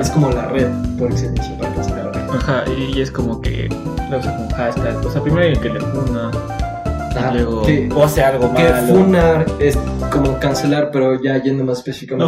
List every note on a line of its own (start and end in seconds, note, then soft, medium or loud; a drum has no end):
0.00 0.43 D2 medium
0.05 0.37 B3 medium
0.05 0.37 D4 medium
0.05 0.38 F4 medium
0.05 cross-stick medium
0.05 closed hi-hat medium
0.05 high conga medium
0.05 low conga medium
0.09 0.22 G5 medium
0.20 0.33 E5 loud
0.20 closed hi-hat medium
0.32 kick loud
0.32 closed hi-hat medium
0.36 0.61 D5 medium
0.58 1.10 G1 medium
0.58 0.90 B3 medium
0.58 0.90 D4 medium
0.58 0.90 F4 medium
0.58 cross-stick medium
0.58 closed hi-hat medium
0.58 high conga medium
0.58 low conga medium
0.63 0.85 E5 medium
0.73 closed hi-hat medium
0.84 kick medium
0.84 closed hi-hat medium
0.84 low conga medium
0.99 high conga medium
1.10 1.32 B1 medium
1.10 1.36 B3 medium
1.10 1.37 D4 medium
1.10 1.37 G4 medium
1.10 closed hi-hat medium
1.10 high conga medium
1.10 low conga medium
1.25 closed hi-hat medium
1.37 1.59 C2 loud
1.37 1.65 G5 medium
1.37 kick loud
1.37 closed hi-hat medium
1.62 1.74 G2 medium
1.62 1.71 C4 medium
1.62 1.71 E4 medium
1.62 1.71 G4 medium
1.62 1.78 A5 loud
1.62 cross-stick medium
1.62 closed hi-hat medium
1.76 2.53 G2 medium
1.76 2.00 C4 medium
1.76 2.00 E4 medium
1.76 2.00 G4 medium
1.76 1.91 F5 medium
1.76 closed hi-hat medium
1.76 high conga medium
1.88 2.04 E5 medium
1.88 kick medium
1.88 closed hi-hat medium
2.04 2.16 D5 medium
2.14 2.47 C4 medium
2.14 2.47 E4 medium
2.14 2.47 A4 medium
2.14 2.29 E5 medium
2.14 cross-stick medium
2.14 closed hi-hat medium
2.14 low conga medium
2.28 2.65 C5 medium
2.28 closed hi-hat medium
2.40 kick loud
2.40 closed hi-hat medium
2.66 3.12 C2 medium
2.66 2.99 C4 medium
2.66 2.99 E4 medium
2.66 2.99 G4 medium
2.66 2.73 C5 medium
2.66 cross-stick medium
2.66 closed hi-hat medium
2.66 high conga medium
2.66 low conga medium
2.80 3.55 B4 medium
2.80 closed hi-hat medium
2.93 kick medium
2.93 cross-stick medium
2.93 closed hi-hat medium
3.19 3.42 C2 medium
3.19 3.45 C4 medium
3.19 3.46 E4 medium
3.19 3.46 G4 medium
3.19 closed hi-hat medium
3.19 high conga medium
3.19 low conga medium
3.33 closed hi-hat medium
3.45 3.68 A1 loud
3.45 kick loud
3.45 closed hi-hat medium
3.70 3.84 E2 medium
3.70 3.79 C#4 medium
3.70 3.80 E4 medium
3.70 3.80 A4 medium
3.70 cross-stick loud
3.70 closed hi-hat medium
3.85 4.63 E2 medium
3.85 4.09 C#4 medium
3.85 4.09 E4 medium
3.85 4.10 B4 medium
3.85 closed hi-hat medium
3.85 high conga medium
3.97 4.12 G5 loud
3.97 kick medium
3.97 closed hi-hat medium
4.13 4.25 G5 medium
4.23 4.56 C#4 medium
4.23 4.56 E4 medium
4.23 4.57 A4 medium
4.23 4.53 F5 loud
4.23 cross-stick medium
4.23 closed hi-hat medium
4.23 low conga medium
4.38 closed hi-hat medium
4.50 4.66 E5 medium
4.50 kick loud
4.50 closed hi-hat medium
4.68 4.79 C#5 medium
4.76 5.21 A1 loud
4.76 5.08 C#4 medium
4.76 5.08 E4 medium
4.76 5.09 G4 medium
4.76 4.91 E5 loud
4.76 cross-stick medium
4.76 closed hi-hat medium
4.76 high conga medium
4.76 low conga medium
4.90 closed hi-hat medium
4.95 5.00 C#5 medium
5.03 5.19 B4 medium
5.03 kick medium
5.03 closed hi-hat medium
5.20 5.31 A4 medium
5.29 5.51 A1 loud
5.29 5.55 C#4 medium
5.29 5.56 E4 medium
5.29 5.56 B4 medium
5.29 5.57 C#5 medium
5.29 closed hi-hat medium
5.29 high conga medium
5.29 low conga medium
5.43 closed hi-hat medium
5.54 5.77 D2 loud
5.54 5.69 D5 medium
5.54 kick loud
5.54 closed hi-hat medium
5.70 5.81 D5 loud
5.80 5.94 A1 loud
5.80 5.90 D4 medium
5.80 5.90 F4 medium
5.80 5.90 A4 medium
5.80 5.96 D5 medium
5.80 cross-stick medium
5.80 closed hi-hat medium
5.94 6.72 A1 medium
5.94 6.18 D4 medium
5.94 6.19 F4 medium
5.94 6.19 B4 medium
5.94 6.09 D5 medium
5.94 closed hi-hat medium
5.94 high conga medium
6.07 6.23 B4 medium
6.07 kick medium
6.07 closed hi-hat medium
6.23 6.35 C5 medium
6.33 6.65 D4 medium
6.33 6.65 F4 medium
6.33 6.66 A4 medium
6.33 6.41 D5 medium
6.33 cross-stick medium
6.33 closed hi-hat medium
6.33 low conga medium
6.47 6.61 G5 medium
6.47 closed hi-hat medium
6.59 6.73 F5 loud
6.59 kick loud
6.59 closed hi-hat medium
6.74 6.87 F5 medium
6.86 7.30 D2 medium
6.86 7.18 D4 medium
6.86 7.18 F4 medium
6.86 7.18 A4 medium
6.86 7.00 E5 loud
6.86 cross-stick medium
6.86 closed hi-hat medium
6.86 high conga medium
6.86 low conga medium
6.99 7.74 F5 medium
6.99 closed hi-hat medium
7.11 kick medium
7.11 cross-stick medium
7.11 closed hi-hat medium
7.38 7.60 D2 loud
7.38 7.65 D4 medium
7.38 7.65 F4 medium
7.38 7.65 C5 medium
7.38 closed hi-hat medium
7.38 high conga medium
7.38 low conga medium
7.51 closed hi-hat medium
7.64 7.86 G1 loud
7.64 kick loud
7.64 closed hi-hat medium
7.90 8.02 D2 medium
7.90 7.99 D4 medium
7.90 7.99 G4 medium
7.90 7.99 B4 loud
7.90 cross-stick medium
7.90 closed hi-hat medium
8.04 8.81 D2 medium
8.04 8.28 D4 medium
8.04 8.28 G4 medium
8.04 8.28 A4 medium
8.04 closed hi-hat medium
8.04 high conga medium
8.16 8.45 G5 medium
8.16 kick loud
8.16 closed hi-hat medium
8.42 8.74 D4 medium
8.42 8.75 G4 medium
8.42 8.75 B4 medium
8.42 8.49 F5 loud
8.42 cross-stick medium
8.42 closed hi-hat medium
8.42 high conga medium
8.42 low conga medium
8.51 8.58 F5 medium
8.56 8.65 F5 medium
8.56 closed hi-hat medium
8.66 8.72 F5 medium
8.66 kick loud
8.66 closed hi-hat medium
8.73 8.81 F5 medium
8.83 8.90 F5 medium
8.94 9.18 F2 medium
8.94 9.26 D4 medium
8.94 9.26 G4 medium
8.94 9.27 D5 medium
8.94 9.08 E5 medium
8.94 cross-stick medium
8.94 closed hi-hat medium
8.94 high conga medium
9.09 9.22 D5 medium
9.09 closed hi-hat medium
9.21 9.45 E2 medium
9.21 9.35 B4 medium
9.21 kick medium
9.21 closed hi-hat medium
9.35 9.48 B4 medium
9.35 high conga medium
9.46 9.71 D2 medium
9.46 9.73 D4 medium
9.46 9.74 G4 medium
9.46 9.74 B4 medium
9.46 9.73 B4 medium
9.46 9.75 D5 medium
9.46 snare medium
9.46 low conga medium
9.61 floor tom medium
9.61 low conga medium
9.73 10.07 C2 loud
9.73 9.99 G4 medium
9.73 9.99 D5 loud
9.73 kick loud
9.73 crash loud
9.87 cross-stick medium
9.99 10.08 C5 medium
9.99 10.09 E5 loud
9.99 closed hi-hat medium
10.10 10.46 C2 medium
10.10 10.37 E4 medium
10.10 10.37 G4 medium
10.10 10.17 E5 medium
10.10 closed hi-hat medium
10.14 10.37 C5 medium
10.19 10.24 E5 medium
10.25 10.32 E5 medium
10.25 kick loud
10.25 cross-stick loud
10.25 closed hi-hat medium
10.33 10.40 E5 medium
10.42 10.47 E5 medium
10.51 10.72 C2 medium
10.51 10.72 E4 medium
10.51 10.72 G4 medium
10.51 10.72 C5 medium
10.51 10.72 E5 medium
10.51 closed hi-hat medium
10.57 10.72 G5 loud
10.65 cross-stick medium
10.65 closed hi-hat medium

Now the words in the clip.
Es como la red por excelencia para cancelar a la gente. Ajá, y, y es como que lo usa con hashtag. O sea, primero hay el que le funa, y luego... que- o hace algo Que malo. funar es como cancelar, pero ya yendo más específicamente.